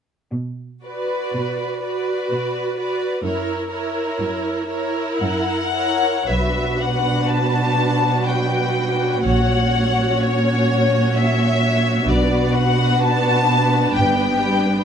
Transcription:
0.32 B2
0.84 F#4 B4 D5
1.33 B2
1.83 F#4 B4 D5
2.32 B2
2.78 F#4 B4 D5
3.24 F#2 E4 A#4 C#5
3.71 E4 A#4 C#5
4.20 F#2
4.68 E4 A#4 C#5
5.20 F#2 F#5
5.73 E4 A#4 C#5
6.27 B1 B2 F#3 D4 F#4 B4 E5
6.81 F#5
7.30 A5
8.27 G5
9.23 A#1 A#2 C#4 C#5 F#5
10.20 C#5
11.15 E5
12.07 B1 B2 B3 D4 F#4 B4 D5
12.55 F#5
13.02 A5
13.96 G1 G2 G4 G5

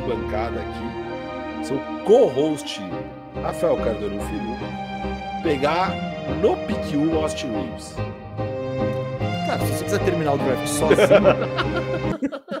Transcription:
0.09 D#2 A#3 F4 A#4 G5
0.35 D#5
0.58 G5
0.81 A#5
1.04 C4 D#4 G5
1.29 D#5
1.52 A#3 A#4
1.75 D#5
1.98 C4 G5
2.21 A#5
2.46 D4 G5
2.69 D#5
2.91 C2 G3 D#4 G4 C5
3.35 C2 D#3 G3 D#4 G4 C5 D#5
3.77 C2 G3 D#4 G4 C5
4.19 C2 G3 G#3 D#4 G4 C5 G#5
4.60 C2 G3 D#4 G4 C5 G5
5.02 C2 G3 D#4 G4 C5
5.44 D#2 F3 G3 D#4 G4 C5 F5
5.85 D#2 G3 D#4 G4 C5
6.08 D#3 D#5
6.28 D#2 G3 D#4 G4 C5
6.70 D#2 G3 D#4 G4 C5
7.11 D#2 G3 D#4 G4 C5
7.53 D#2 G3 D#4 G4 C5
7.97 G#1 G#3 D#4 G4 C5
8.38 G#1 C3 G#3 D#4 G4 C5
8.79 G#1 G#3 D#4 G4 C5
9.19 G#1 F3 G#3 D#4 G4 C5 F5
9.59 G#1 D#3 G#3 D#4 G4 C5 D#5
9.99 G#1 G#3 D#4 G4 C5
10.39 C2 D3 G#3 D#4 G#4 C5 D5
10.79 C2 G#3 D#4 G#4 C5
10.99 C3 C5
11.21 C2 G#3 D#4 G#4 C5
11.62 C2 G#3 D#4 G#4 C5
12.02 C2 G#3 D#4 G#4 C5

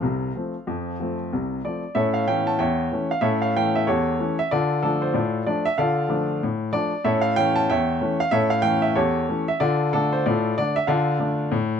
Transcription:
Already playing: A4 C5 F5
0.02 C2 C3
0.36 F3 A3 C4
0.67 F2 F3
1.00 F3 A3 C4
1.33 C2 C3
1.65 F3 A3 C4 D5
1.95 A2 C#4 A4 C#5 E5
2.14 F5
2.27 E3 A3 C#4 G5
2.47 A5
2.59 E2 C#5 E5 G5
2.92 E3 A3 C#4
3.11 F5
3.21 A2 C#4 A4 C#5 E5
3.42 F5
3.56 E3 A3 C#4 G5
3.75 E5
3.87 E2 G4 A4 C#5
4.19 E3 A3 C#4
4.39 E5
4.51 D3 F4 A4 D5
4.83 F3 A3 D4 A4
5.02 C5
5.14 A2 F4 A4 D5
5.47 F3 A3 D4 D5
5.65 E5
5.78 D3 F4 A4 D5 F5
6.09 F3 A3 D4
6.43 A2
6.72 F3 A3 D4 D5
7.04 A2 C#4 A4 C#5 E5
7.21 F5
7.36 E3 A3 C#4 G5
7.56 A5
7.70 E2 C#5 E5 G5
8.01 E3 A3 C#4
8.20 F5
8.31 A2 C#4 A4 C#5 E5
8.50 F5
8.62 E3 A3 C#4 G5
8.82 E5
8.95 E2 G4 A4 C#5
9.29 E3 A3 C#4
9.48 E5
9.60 D3 F4 A4 D5
9.93 D3 A3 D4 A4
10.13 C5
10.26 A2 F4 A4 D5
10.58 D3 A3 D4 D5
10.76 E5
10.87 D3 F4 A4 D5 F5
11.20 D3 A3 D4
11.51 A2

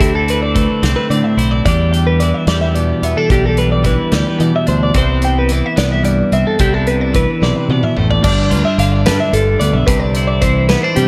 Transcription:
0.00 D2 D3 C4 E4 G4, kick, closed hi-hat
0.15 A4
0.28 B4, closed hi-hat
0.43 D5
0.55 A3 B4, kick, closed hi-hat
0.83 C2 C4 D5, snare, closed hi-hat
0.96 B4
1.10 A2 D3 D5, closed hi-hat
1.24 E5
1.37 B1 E4 C5, closed hi-hat
1.51 D5
1.65 E2 G3 D4 G4 D5, kick, closed hi-hat
1.93 G5, closed hi-hat
2.07 B4
2.20 E3 D5, closed hi-hat
2.34 E5
2.47 E2 G3 D5, snare, closed hi-hat
2.61 E5
2.75 B2 D5, closed hi-hat
3.02 E2 B3 E5, closed hi-hat
3.17 D4 A4
3.30 B1 E2 G3 D4 G4, kick, closed hi-hat
3.45 A4
3.57 B4, closed hi-hat
3.72 D5
3.84 E3 B4, kick, closed hi-hat
4.12 D2 G3 D5, snare, closed hi-hat
4.27 B4
4.39 B2 E3 D5, closed hi-hat
4.56 E5
4.67 D2 D4 C5, closed hi-hat
4.83 D5
4.94 C2 C3 B3 C4 E4 C5, kick, closed hi-hat
5.22 G5, closed hi-hat
5.39 B4
5.49 E3 D5, closed hi-hat
5.66 E5
5.76 C2 B3 D5, snare, closed hi-hat
5.92 E5
6.03 G2 D5, closed hi-hat
6.32 C2 C4 E5, closed hi-hat
6.47 A4
6.59 C2 C3 B3 D4 E4 G4, kick, closed hi-hat
6.74 A4
6.87 B4, closed hi-hat
7.01 D5
7.13 E3 B4, kick, closed hi-hat
7.42 B1 C3 D5, snare
7.56 B4
7.69 B2 C3 D5, high tom
7.83 E5, mid tom
7.97 A1 A2 C5, mid tom
8.11 D5, floor tom
8.23 G1 G2 D4 D5, kick, crash
8.51 D2 F4 B4, closed hi-hat
8.65 E5
8.78 G1 D3 F5, closed hi-hat
8.92 D5
9.06 G2 D4 B4, snare, closed hi-hat
9.20 E5
9.33 G1 G2 A4, closed hi-hat
9.60 D2 B3 D5, closed hi-hat
9.73 B1 E5
9.87 C2 C3 D4 B4, kick, closed hi-hat
10.00 D5
10.14 E4 C5, closed hi-hat
10.27 D5
10.42 E3 C5, kick, closed hi-hat
10.69 B3 B4, snare, closed hi-hat
10.83 D4 C5
10.96 G2 C3 G4, closed hi-hat

